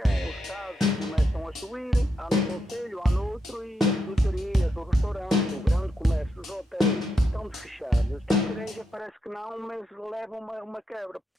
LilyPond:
\new DrumStaff \with { instrumentName = "Drums" } \drummode { \time 4/4 \tempo 4 = 80 <cymc bd>8 hh8 <hh sn>16 sn16 <hh bd>8 hh8 <hh bd>8 <hh sn>16 hh16 hh8 | <hh bd>8 hh8 <hh sn>8 <hh bd>16 hh16 <hh bd>8 <hh bd>8 <hh sn>16 hh16 <hh bd>8 | <hh bd>8 hh8 <hh sn>16 sn16 <hh bd>8 hh8 <hh bd>8 <hh sn>8 hh8 | }